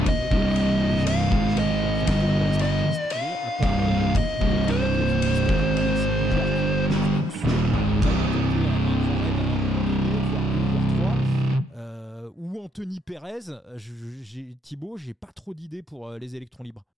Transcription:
0.06 1.03 D#5 loud
0.06 kick loud
0.06 ride loud
0.31 1.27 C1 medium
0.31 1.30 C2 loud
0.31 1.30 G2 loud
0.31 1.30 C3 medium
0.31 kick loud
0.56 ride medium
1.07 1.59 F5 loud
1.07 ride loud
1.32 2.04 G#1 medium
1.32 2.06 G#2 loud
1.32 2.06 D#3 medium
1.32 2.06 G#3 loud
1.32 kick loud
1.57 2.61 D#5 loud
1.57 ride medium
2.07 2.80 G1 loud
2.07 2.83 G2 medium
2.07 2.83 D3 loud
2.07 2.83 G3 loud
2.07 kick loud
2.07 snare loud
2.07 ride medium
2.59 3.00 D#5 medium
2.59 ride medium
3.00 3.12 D5 medium
3.10 4.17 F5 medium
3.10 ride medium
3.62 4.11 C1 medium
3.62 4.13 C2 medium
3.62 4.13 G2 medium
3.62 4.14 C3 loud
3.62 kick loud
3.62 ride medium
4.15 4.71 D#5 medium
4.15 kick loud
4.15 ride loud
4.41 5.45 C1 medium
4.41 5.47 C2 medium
4.41 5.47 G2 medium
4.41 5.47 C3 loud
4.41 kick loud
4.68 6.84 C5 medium
4.68 ride medium
5.22 ride medium
5.49 6.27 G#1 loud
5.49 6.30 G#2 medium
5.49 6.31 D#3 loud
5.49 6.31 G#3 medium
5.49 kick loud
5.77 ride medium
6.32 7.12 G1 medium
6.32 7.14 G2 medium
6.32 7.15 D3 medium
6.32 7.15 G3 medium
6.32 kick medium
6.90 snare medium
7.43 7.70 D#1 medium
7.43 7.71 D#2 medium
7.43 7.72 A#2 medium
7.47 snare medium
7.72 7.99 G#1 loud
7.72 8.00 G#2 medium
7.72 8.02 D#3 medium
7.72 8.02 G#3 loud
7.72 mid tom medium
8.00 11.17 C1 medium
8.00 11.50 C2 medium
8.00 11.52 G2 medium
8.00 kick loud
8.00 crash medium
8.05 11.55 C3 loud

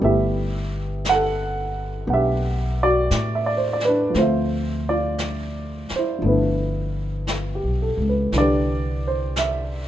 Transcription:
0.00 2.03 G1 medium
0.00 4.13 G3 medium
0.00 4.13 A3 soft
0.00 2.05 B3 soft
0.00 brush sweep soft
0.04 4.16 E4 medium
0.04 1.02 G4 medium
0.04 1.09 E5 medium
1.05 brush sweep soft
1.05 snare soft
1.05 hi-hat pedal soft
1.09 2.06 A4 medium
1.09 2.08 F#5 medium
2.07 3.06 B1 medium
2.07 4.14 B3 soft
2.07 3.87 D4 soft
2.07 4.16 F#5 soft
2.07 brush sweep soft
2.13 2.77 G4 medium
2.13 2.77 E5 medium
2.83 3.30 F#4 medium
2.83 3.35 D5 medium
3.11 4.10 A2 medium
3.11 brush sweep soft
3.11 snare soft
3.11 hi-hat pedal medium
3.35 3.46 E5 medium
3.46 3.58 D5 medium
3.57 3.70 C5 medium
3.73 3.84 D5 medium
3.80 snare soft
3.85 4.16 D4 medium
3.85 4.14 B4 medium
4.10 6.17 F3 soft
4.10 6.21 A3 soft
4.14 5.86 D2 medium
4.14 6.25 C4 soft
4.14 4.84 F4 medium
4.14 4.90 C5 medium
4.14 brush sweep soft
4.14 snare soft
4.21 6.26 E5 medium
4.89 5.88 F4 medium
4.89 5.95 D5 medium
5.18 brush sweep soft
5.18 snare soft
5.18 hi-hat pedal soft
5.89 muted upright bass stroke soft
5.89 snare soft
5.96 6.25 E4 medium
5.96 6.23 C5 medium
6.19 7.58 G1 medium
6.19 8.30 F3 soft
6.19 8.32 A3 soft
6.19 brush sweep soft
6.25 8.34 B3 soft
6.25 8.35 E4 medium
6.25 7.99 B4 medium
6.30 8.00 D4 soft
7.27 7.78 F4 soft
7.27 brush sweep soft
7.27 snare soft
7.27 hi-hat pedal soft
7.55 8.00 G4 soft
7.64 7.96 B1 soft
7.82 8.13 A4 soft
7.97 8.30 C#2 medium
8.09 8.38 B4 soft
8.32 9.88 C2 medium
8.32 9.88 D3 soft
8.32 9.88 E3 soft
8.32 brush sweep soft
8.32 snare soft
8.36 9.88 D4 medium
8.36 9.88 G4 medium
8.36 9.88 B4 medium
8.36 9.09 D5 medium
9.07 9.39 C5 medium
9.36 9.88 E5 medium
9.36 brush sweep soft
9.36 snare soft
9.36 hi-hat pedal medium

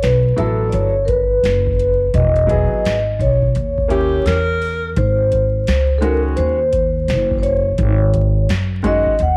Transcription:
0.02 0.36 B1 medium
0.02 0.39 B4 medium
0.02 snare loud
0.02 closed hi-hat loud
0.37 0.71 A1 medium
0.37 0.91 F#3 medium
0.37 0.91 B3 medium
0.37 0.92 E4 medium
0.37 0.69 A4 medium
0.37 0.92 A4 medium
0.37 closed hi-hat medium
0.69 1.40 G1 loud
0.69 0.74 D5 medium
0.69 closed hi-hat medium
0.73 1.05 C#5 loud
1.05 1.09 A#4 medium
1.05 2.17 B4 loud
1.05 kick medium
1.05 closed hi-hat medium
1.43 2.11 F#1 medium
1.43 snare loud
1.43 closed hi-hat medium
1.67 kick medium
1.79 closed hi-hat medium
2.14 2.70 E1 loud
2.14 3.23 D#5 medium
2.14 kick loud
2.14 closed hi-hat medium
2.36 closed hi-hat soft
2.47 2.93 F#3 medium
2.47 2.93 B3 medium
2.47 2.94 E4 medium
2.47 2.94 G#4 medium
2.47 kick medium
2.47 closed hi-hat medium
2.73 muted upright bass stroke soft
2.85 3.19 G#1 medium
2.85 snare loud
2.85 closed hi-hat loud
3.19 3.53 B1 medium
3.19 4.58 C#5 medium
3.19 kick medium
3.19 closed hi-hat medium
3.42 kick medium
3.55 4.23 D#2 medium
3.55 closed hi-hat medium
3.78 kick medium
3.88 4.34 A#3 medium
3.88 4.34 C#4 medium
3.88 4.35 E4 medium
3.88 4.27 G4 medium
3.88 4.35 G4 medium
3.88 kick medium
3.88 closed hi-hat medium
4.26 4.93 E2 medium
4.26 4.97 A#4 loud
4.26 snare loud
4.26 closed hi-hat medium
4.62 open hi-hat soft
4.96 5.64 G#1 loud
4.96 6.01 C5 medium
4.96 kick loud
4.96 closed hi-hat medium
5.32 kick loud
5.32 closed hi-hat medium
5.67 6.35 C#2 medium
5.67 snare loud
5.67 closed hi-hat medium
5.98 6.55 D#3 medium
5.98 6.56 G#3 medium
5.98 6.03 A4 medium
5.98 6.18 A#4 medium
5.98 closed hi-hat medium
6.03 6.56 C#4 medium
6.03 6.57 F#4 medium
6.37 7.10 D#2 medium
6.37 7.38 C5 loud
6.37 closed hi-hat medium
6.73 kick medium
6.73 closed hi-hat medium
7.08 7.75 F#1 medium
7.08 snare loud
7.08 closed hi-hat medium
7.31 kick medium
7.39 7.44 C5 medium
7.43 8.45 C#5 loud
7.43 closed hi-hat medium
7.78 8.46 G#1 loud
7.78 kick loud
7.78 closed hi-hat medium
8.14 kick loud
8.14 closed hi-hat medium
8.49 9.05 F#2 medium
8.49 snare loud
8.49 closed hi-hat loud
8.83 9.12 D#3 medium
8.83 9.12 G#3 medium
8.83 9.13 C#4 medium
8.83 9.13 F#4 medium
8.83 9.22 D#5 loud
8.83 kick medium
8.83 closed hi-hat medium
9.06 muted upright bass stroke soft
9.06 kick medium
9.19 9.37 D#2 medium
9.19 9.37 F#5 loud
9.19 closed hi-hat medium

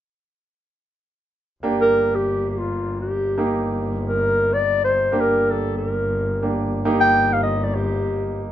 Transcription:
1.63 3.37 G1 medium
1.63 3.34 A#3 medium
1.63 3.34 D4 medium
1.63 3.34 G4 medium
1.81 2.17 A#4 medium
2.15 2.50 G4 medium
2.51 2.59 G4 soft
2.58 3.00 F4 medium
3.00 3.72 G4 medium
3.37 5.12 G1 medium
3.37 5.08 A#3 medium
3.37 5.08 D#4 soft
3.37 5.08 G4 medium
4.08 4.55 A#4 medium
4.53 4.83 D5 medium
4.85 5.22 C5 medium
5.12 6.86 G1 medium
5.12 6.40 A#3 soft
5.12 6.40 D4 soft
5.12 6.40 G4 medium
5.21 5.52 A#4 medium
5.51 5.76 A4 medium
5.78 6.66 A#4 medium
6.42 6.84 A#3 soft
6.42 6.86 D4 soft
6.42 6.84 G4 soft
6.85 8.52 G1 medium
6.85 8.52 A#3 medium
6.85 8.52 D#4 medium
6.85 8.52 G4 medium
7.01 7.35 G5 loud
7.33 7.43 F5 medium
7.43 7.65 D#5 medium
7.63 7.76 D5 medium
7.75 8.42 G4 medium

